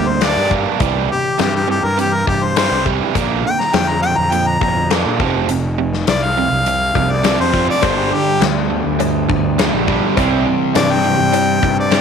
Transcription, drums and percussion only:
0.21 snare, closed hi-hat
0.51 kick
0.80 kick, closed hi-hat
1.39 snare, closed hi-hat
1.99 closed hi-hat
2.27 kick
2.56 snare, closed hi-hat
2.86 kick
3.15 kick, closed hi-hat
3.60 snare
3.74 snare, closed hi-hat
4.32 closed hi-hat
4.61 kick
4.91 snare, closed hi-hat
5.20 kick
5.49 closed hi-hat
5.93 snare
6.07 snare, closed hi-hat
6.66 closed hi-hat
6.95 kick
7.24 snare, closed hi-hat
7.54 kick
7.82 kick, closed hi-hat, cowbell
8.42 snare, closed hi-hat, cowbell
9.00 closed hi-hat, cowbell
9.30 kick
9.59 snare, closed hi-hat, cowbell
9.88 kick
10.17 kick, closed hi-hat, cowbell
10.75 snare, closed hi-hat, cowbell
11.34 closed hi-hat, cowbell
11.63 kick
11.92 snare, closed hi-hat, cowbell

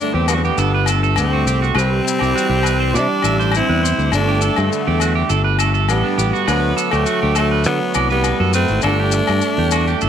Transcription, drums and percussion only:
0.00 maracas
0.28 low agogo, maracas
0.45 maracas
0.58 maracas
0.86 low agogo, maracas
1.04 maracas
1.16 low agogo, maracas
1.47 maracas
1.63 maracas
1.75 low agogo, maracas
2.08 maracas
2.19 low agogo
2.23 maracas
2.38 maracas
2.63 low agogo, maracas
2.96 maracas
3.22 low agogo, maracas
3.41 maracas
3.52 low agogo, maracas
3.85 maracas
3.99 maracas
4.12 low agogo, maracas
4.41 maracas
4.56 low agogo, maracas
4.72 maracas
5.00 low agogo, maracas
5.30 maracas
5.59 low agogo, maracas
5.74 maracas
5.89 low agogo, maracas
6.19 maracas
6.35 maracas
6.48 low agogo, maracas
6.78 maracas
6.91 low agogo, maracas
7.06 maracas
7.35 low agogo, maracas
7.64 maracas
7.94 low agogo, maracas
8.10 maracas
8.24 low agogo, maracas
8.53 maracas
8.68 maracas
8.82 low agogo, maracas
9.12 maracas
9.27 low agogo, maracas
9.41 maracas
9.71 low agogo, maracas
9.88 maracas
10.01 maracas

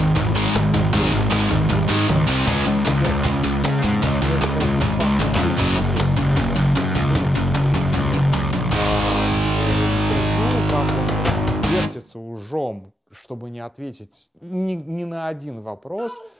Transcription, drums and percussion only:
0.16 cajon bass
0.56 cajon slap
0.74 cajon bass
0.93 cajon bass
1.32 cajon slap
1.51 cajon bass
1.70 cajon bass, cajon slap
2.09 cajon slap
2.29 cajon slap
2.47 cajon bass
2.87 cajon slap
3.06 cajon bass
3.25 cajon bass
3.65 cajon slap
3.84 cajon bass
4.03 cajon bass
4.43 cajon slap
4.62 cajon bass
4.81 cajon bass
5.21 cajon slap
5.40 cajon bass
5.59 cajon bass
6.00 cajon slap
6.18 cajon bass
6.37 cajon bass
6.77 cajon slap
6.96 cajon bass
7.15 cajon bass
7.55 cajon slap
7.74 cajon bass
7.94 cajon bass
8.33 cajon slap
8.53 cajon slap
8.72 cajon bass
8.92 cajon bass
9.31 cajon bass
9.71 cajon bass
10.10 cajon bass
10.51 cajon slap
10.69 cajon slap
10.89 cajon slap
11.09 cajon slap
11.28 cajon bass
11.48 cajon bass
11.64 cajon bass, cajon slap

